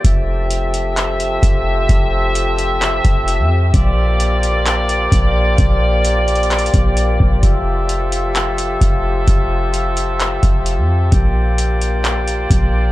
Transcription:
0.04 1.39 F1 loud
0.04 3.70 F3 medium
0.04 3.70 C4 medium
0.04 3.70 G4 medium
0.04 3.70 A4 medium
0.04 3.70 E5 medium
0.04 kick loud
0.04 closed hi-hat medium
0.51 closed hi-hat medium
0.74 closed hi-hat medium
0.97 clap loud
0.97 closed hi-hat medium
1.20 closed hi-hat medium
1.43 1.87 F1 loud
1.43 kick loud
1.43 closed hi-hat medium
1.89 3.01 F1 loud
1.89 kick loud
1.89 closed hi-hat medium
2.35 closed hi-hat medium
2.59 closed hi-hat medium
2.82 clap loud
2.82 closed hi-hat medium
3.05 3.40 F1 loud
3.05 kick loud
3.05 closed hi-hat medium
3.28 closed hi-hat medium
3.39 3.72 F2 loud
3.74 5.08 A#1 loud
3.74 7.39 A#3 medium
3.74 11.08 F4 medium
3.74 12.91 G4 medium
3.74 7.39 C5 medium
3.74 7.39 D5 medium
3.74 kick loud
3.74 closed hi-hat medium
4.20 closed hi-hat medium
4.43 closed hi-hat medium
4.66 clap loud
4.66 closed hi-hat medium
4.89 closed hi-hat medium
5.12 5.56 A#1 loud
5.12 kick loud
5.12 closed hi-hat medium
5.58 6.70 A#1 loud
5.58 kick loud
5.58 closed hi-hat medium
6.05 closed hi-hat medium
6.28 closed hi-hat soft
6.35 closed hi-hat soft
6.43 closed hi-hat medium
6.51 clap loud
6.51 closed hi-hat medium
6.59 closed hi-hat medium
6.66 closed hi-hat medium
6.74 7.18 A#1 loud
6.74 kick medium
6.74 closed hi-hat medium
6.97 closed hi-hat medium
7.20 7.42 A#1 loud
7.20 kick loud
7.43 8.78 F1 loud
7.43 11.09 F3 medium
7.43 11.09 A4 medium
7.43 11.09 E5 medium
7.43 kick loud
7.43 closed hi-hat medium
7.89 closed hi-hat medium
8.12 closed hi-hat medium
8.35 clap loud
8.35 closed hi-hat medium
8.58 closed hi-hat medium
8.81 9.26 F1 loud
8.81 kick loud
8.81 closed hi-hat medium
9.28 10.39 F1 loud
9.28 kick loud
9.28 closed hi-hat medium
9.74 closed hi-hat medium
9.97 closed hi-hat medium
10.20 clap loud
10.20 closed hi-hat medium
10.43 10.79 F1 loud
10.43 kick loud
10.43 closed hi-hat medium
10.66 closed hi-hat medium
10.78 11.11 F2 loud
11.12 12.47 A#1 loud
11.12 12.91 A#3 medium
11.12 12.91 F4 medium
11.12 12.91 C5 medium
11.12 12.91 D5 medium
11.12 kick loud
11.12 closed hi-hat medium
11.58 closed hi-hat medium
11.81 closed hi-hat medium
12.05 clap loud
12.05 closed hi-hat medium
12.28 closed hi-hat medium
12.50 12.91 A#1 loud
12.50 kick loud
12.50 closed hi-hat medium

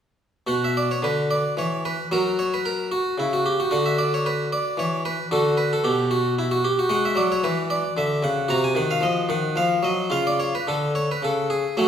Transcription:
0.47 0.87 B2 medium
0.47 2.06 F#4 soft
0.47 0.62 F#5 medium
0.64 0.77 E5 medium
0.77 0.90 D5 medium
0.91 1.04 C#5 medium
1.02 1.42 D3 medium
1.02 1.31 B4 medium
1.31 1.53 D5 medium
1.57 1.96 E3 medium
1.57 1.85 C#5 medium
1.85 2.08 B4 medium
2.11 2.89 F#3 medium
2.11 2.90 F#4 soft
2.11 2.35 A#4 medium
2.39 2.52 C#5 medium
2.54 2.66 B4 medium
2.66 2.88 A#4 medium
2.92 3.14 F#4 medium
3.18 3.57 C#3 soft
3.18 3.32 E4 medium
3.33 3.46 F#4 medium
3.46 3.59 G4 medium
3.60 3.70 F#4 medium
3.71 4.48 D3 medium
3.71 5.27 F#4 soft
3.71 3.86 F#5 medium
3.86 3.99 E5 medium
3.98 4.12 D5 medium
4.14 4.26 C#5 medium
4.26 4.48 B4 medium
4.53 4.75 D5 medium
4.77 5.16 E3 medium
4.77 5.01 C#5 medium
5.05 5.28 B4 medium
5.31 5.70 D3 medium
5.31 6.10 F#4 soft
5.31 5.55 A4 medium
5.57 5.71 B4 medium
5.73 5.86 A4 medium
5.84 6.61 B2 medium
5.84 6.08 G4 medium
6.11 6.34 F#4 medium
6.39 6.52 E4 medium
6.51 6.65 F#4 medium
6.64 6.78 G4 medium
6.79 6.88 F#4 medium
6.89 7.16 G#3 medium
6.89 8.45 F#4 soft
6.89 7.04 F#5 loud
7.05 7.18 E5 medium
7.15 7.42 F#3 medium
7.15 7.31 D5 medium
7.32 7.45 C#5 medium
7.43 7.82 E3 medium
7.43 7.71 B4 medium
7.70 7.93 D5 medium
7.97 8.22 D3 medium
7.97 8.24 E5 medium
8.23 8.48 C#3 medium
8.23 8.50 F#5 medium
8.48 8.75 C3 medium
8.48 10.07 F#4 soft
8.48 8.64 A#5 loud
8.64 8.77 G#5 medium
8.75 9.02 D#3 medium
8.75 8.90 F#5 medium
8.91 9.04 F5 medium
9.01 9.28 F3 medium
9.01 9.26 D#5 medium
9.29 9.55 D#3 medium
9.29 9.57 F#5 medium
9.56 9.83 F3 medium
9.56 9.85 F5 medium
9.83 10.10 F#3 medium
9.83 10.12 D#5 medium
10.10 10.50 C#3 medium
10.10 10.61 F4 soft
10.10 10.26 F5 medium
10.27 10.40 D5 medium
10.40 10.53 C#5 medium
10.55 10.68 B4 medium
10.67 11.07 D3 medium
10.67 10.91 A4 medium
10.95 11.08 C#5 medium
11.11 11.23 B4 medium
11.22 11.63 C#3 soft
11.22 11.47 A4 medium
11.50 11.74 G#4 medium
11.77 11.87 F#3 soft
11.77 11.87 A3 soft
11.77 11.87 C#4 soft
11.77 11.87 F#4 medium

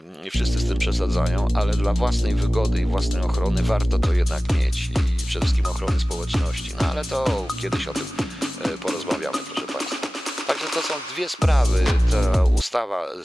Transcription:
0.34 4.01 A#1 medium
0.34 closed hi-hat medium
0.46 closed hi-hat soft
0.57 closed hi-hat medium
0.69 closed hi-hat soft
0.80 closed hi-hat medium
0.92 closed hi-hat soft
1.15 closed hi-hat soft
1.26 closed hi-hat medium
1.38 closed hi-hat soft
1.50 closed hi-hat medium
1.61 closed hi-hat soft
1.73 closed hi-hat medium
1.84 closed hi-hat soft
1.96 closed hi-hat medium
2.07 closed hi-hat soft
2.19 closed hi-hat medium
2.30 closed hi-hat soft
2.42 closed hi-hat medium
2.53 closed hi-hat soft
2.65 closed hi-hat medium
2.76 closed hi-hat soft
3.00 closed hi-hat soft
3.11 closed hi-hat medium
3.23 closed hi-hat soft
3.34 closed hi-hat medium
3.46 closed hi-hat soft
3.57 closed hi-hat medium
3.69 closed hi-hat soft
3.80 closed hi-hat medium
3.92 closed hi-hat soft
4.03 7.70 A#1 medium
4.03 kick loud
4.03 snare soft
4.03 closed hi-hat medium
4.03 cabasa soft
4.03 high woodblock medium
4.15 closed hi-hat soft
4.26 open hi-hat loud
4.26 cabasa medium
4.38 closed hi-hat soft
4.38 cabasa soft
4.49 kick loud
4.49 snare soft
4.49 closed hi-hat medium
4.49 cabasa soft
4.61 closed hi-hat soft
4.61 cabasa soft
4.73 open hi-hat loud
4.73 cabasa medium
4.84 closed hi-hat soft
4.84 cabasa soft
4.96 kick loud
4.96 snare soft
4.96 closed hi-hat medium
4.96 cabasa soft
5.07 closed hi-hat soft
5.19 open hi-hat loud
5.19 cabasa medium
5.30 closed hi-hat soft
5.30 cabasa soft
5.42 kick loud
5.42 snare medium
5.42 closed hi-hat medium
5.42 cabasa soft
5.53 closed hi-hat soft
5.53 cabasa soft
5.65 open hi-hat loud
5.65 cabasa medium
5.65 high woodblock medium
5.76 closed hi-hat soft
5.76 cabasa soft
5.88 kick loud
5.88 snare medium
5.88 closed hi-hat medium
5.88 cabasa soft
5.88 high woodblock medium
6.00 closed hi-hat soft
6.11 open hi-hat loud
6.11 cabasa medium
6.23 closed hi-hat soft
6.23 cabasa soft
6.34 kick loud
6.34 snare medium
6.34 closed hi-hat medium
6.34 cabasa soft
6.46 open hi-hat medium
6.46 cabasa soft
6.57 open hi-hat loud
6.57 cabasa medium
6.69 closed hi-hat soft
6.69 cabasa soft
6.80 kick loud
6.80 snare medium
6.80 closed hi-hat medium
6.80 cabasa soft
6.92 closed hi-hat soft
7.03 open hi-hat loud
7.03 cabasa medium
7.15 closed hi-hat soft
7.15 cabasa soft
7.26 kick loud
7.26 snare medium
7.26 closed hi-hat medium
7.26 cabasa soft
7.38 closed hi-hat soft
7.38 cabasa soft
7.50 open hi-hat loud
7.50 cabasa medium
7.50 high woodblock medium
7.61 closed hi-hat soft
7.61 cabasa soft
7.73 10.96 G1 medium
7.73 kick loud
7.73 snare medium
7.73 closed hi-hat medium
7.73 cabasa soft
7.73 high woodblock medium
7.84 closed hi-hat soft
7.96 snare medium
7.96 open hi-hat loud
7.96 cabasa medium
8.07 closed hi-hat soft
8.07 cabasa soft
8.19 kick loud
8.19 snare medium
8.19 closed hi-hat medium
8.19 cabasa soft
8.30 closed hi-hat soft
8.30 cabasa soft
8.42 snare medium
8.42 open hi-hat loud
8.42 cabasa medium
8.53 closed hi-hat soft
8.53 cabasa soft
8.65 kick loud
8.65 snare medium
8.65 closed hi-hat medium
8.65 cabasa soft
8.76 closed hi-hat soft
8.88 snare medium
8.88 open hi-hat loud
8.88 cabasa medium
9.00 closed hi-hat soft
9.00 cabasa soft
9.11 kick loud
9.11 snare medium
9.11 closed hi-hat medium
9.11 cabasa soft
9.23 closed hi-hat soft
9.23 cabasa soft
9.34 snare medium
9.34 open hi-hat loud
9.34 cabasa medium
9.34 high woodblock medium
9.46 closed hi-hat soft
9.46 cabasa soft
9.57 kick loud
9.57 snare medium
9.57 closed hi-hat medium
9.57 cabasa soft
9.57 high woodblock medium
9.69 snare medium
9.69 closed hi-hat soft
9.69 cabasa soft
9.80 snare medium
9.80 open hi-hat loud
9.80 cabasa medium
9.92 snare medium
9.92 closed hi-hat soft
9.92 cabasa soft
10.03 kick loud
10.03 snare medium
10.03 closed hi-hat medium
10.03 cabasa soft
10.15 snare medium
10.15 open hi-hat medium
10.15 cabasa soft
10.26 snare medium
10.26 open hi-hat loud
10.26 cabasa medium
10.38 snare medium
10.38 closed hi-hat soft
10.38 cabasa soft
10.49 kick loud
10.49 snare loud
10.49 closed hi-hat medium
10.49 cabasa soft
10.55 snare medium
10.61 snare medium
10.61 closed hi-hat soft
10.67 snare medium
10.72 snare loud
10.72 open hi-hat loud
10.72 cabasa medium
10.78 snare medium
10.84 snare medium
10.84 closed hi-hat soft
10.84 cabasa soft
10.90 snare loud
11.42 12.61 A#1 medium
11.42 kick loud
11.42 closed hi-hat medium
11.42 crash loud
11.42 ride medium
11.42 cabasa soft
11.42 high woodblock medium
11.53 closed hi-hat soft
11.65 open hi-hat loud
11.65 cabasa medium
11.76 closed hi-hat soft
11.76 cabasa soft
11.88 kick loud
11.88 clap loud
11.88 closed hi-hat loud
11.88 ride medium
11.88 cabasa soft
11.99 closed hi-hat soft
11.99 cabasa soft
12.11 open hi-hat loud
12.11 cabasa medium
12.23 closed hi-hat soft
12.23 cabasa soft
12.34 kick loud
12.34 closed hi-hat loud
12.34 ride medium
12.34 cabasa soft
12.46 closed hi-hat soft
12.57 open hi-hat loud
12.57 cabasa medium

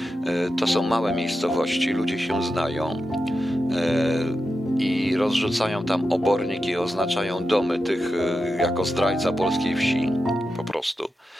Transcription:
0.00 2.28 A#2 soft
0.00 0.24 F3 soft
0.00 1.05 A#3 soft
0.00 0.06 C4 soft
0.00 1.46 F4 soft
0.00 1.08 F5 medium
0.00 0.64 G5 medium
0.00 0.71 A#5 medium
0.00 2.33 C6 medium
0.06 0.45 C4 soft
0.26 0.65 F3 soft
0.46 1.28 C4 soft
0.66 1.89 F3 medium
0.66 1.07 C5 soft
0.66 1.09 G5 medium
0.87 2.26 A#4 soft
1.07 2.26 A#3 soft
1.07 1.48 D5 medium
1.07 1.47 F5 medium
1.29 1.69 C4 soft
1.48 2.29 F4 soft
1.48 2.27 C5 medium
1.48 2.26 F5 medium
1.70 2.08 C4 soft
1.91 2.30 F3 soft
2.10 2.30 C4 soft
2.30 5.41 F2 soft
2.30 3.07 F5 medium
2.30 3.08 A5 medium
2.50 3.48 C3 soft
2.70 4.23 D#3 soft
2.89 3.28 A3 soft
3.09 4.62 C4 soft
3.09 4.63 F5 soft
3.09 4.62 A5 medium
3.30 3.68 A3 soft
3.50 3.87 C3 soft
3.69 4.44 A3 soft
3.88 5.03 C3 medium
4.06 5.40 C5 soft
4.25 5.40 D#3 soft
4.45 4.83 A3 soft
4.66 5.42 C4 medium
4.85 5.24 A3 soft
5.04 5.43 C3 medium
5.25 5.44 A3 soft
5.44 8.57 A#2 medium
5.63 6.60 F3 soft
5.83 7.36 C4 medium
6.02 6.40 F4 medium
6.22 7.19 A#4 medium
6.22 6.98 C5 medium
6.22 6.97 F5 medium
6.41 6.79 F4 medium
6.61 6.99 F3 medium
6.80 7.58 F4 medium
6.98 8.19 F3 medium
6.98 8.17 C5 soft
6.98 8.23 F5 medium
7.21 7.79 A#4 medium
7.41 8.58 C4 medium
7.59 7.99 F4 medium
7.81 8.59 A#4 medium
8.01 8.39 F4 medium
8.19 8.60 F3 soft
8.19 8.58 C5 medium
8.19 8.62 D#5 medium
8.41 8.61 F4 medium
8.59 10.21 F2 medium
8.59 8.99 C5 medium
8.59 9.02 F5 medium
8.81 9.82 C3 medium
8.99 10.21 D#3 medium
8.99 9.40 D#5 medium
8.99 9.42 G5 medium
9.22 9.62 A3 medium
9.41 10.23 C4 medium
9.41 10.22 F5 medium
9.41 10.27 A5 medium
9.63 10.03 A3 medium
9.83 10.24 C3 soft
10.04 10.25 A3 medium
10.25 10.72 A#2 medium
10.25 10.72 F5 medium
10.25 10.72 A#5 medium
10.46 10.72 F3 soft
10.68 10.72 D4 soft

